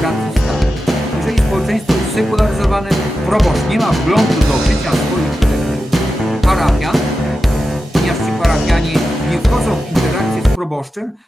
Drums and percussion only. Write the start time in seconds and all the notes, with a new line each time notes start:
0.36 kick, crash
0.62 kick
0.76 snare
0.87 snare, open hi-hat
1.27 snare
1.38 kick, open hi-hat
1.88 snare, open hi-hat
2.38 kick, open hi-hat
2.64 kick
2.90 snare, open hi-hat
3.40 kick, snare
3.54 snare
3.79 snare
3.92 snare
4.17 snare
4.30 snare
4.41 kick, crash
4.66 kick
4.81 snare
4.92 snare, open hi-hat
5.31 snare
5.42 kick, open hi-hat
5.92 snare, open hi-hat
6.43 kick, open hi-hat
6.68 kick
6.82 snare
6.93 snare, open hi-hat
7.44 kick, open hi-hat
7.94 snare, open hi-hat
8.44 kick, crash
8.70 kick
8.84 snare
8.94 snare, open hi-hat
9.44 kick, open hi-hat
9.95 snare, open hi-hat
10.45 kick, open hi-hat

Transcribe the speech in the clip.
racji stanu. Jeżeli społeczeństwo jest sekularyzowane, proboszcz nie ma wglądu do życia swoich e, parafian, ponieważ ci parafianie nie wchodzą w interakcję z proboszczem,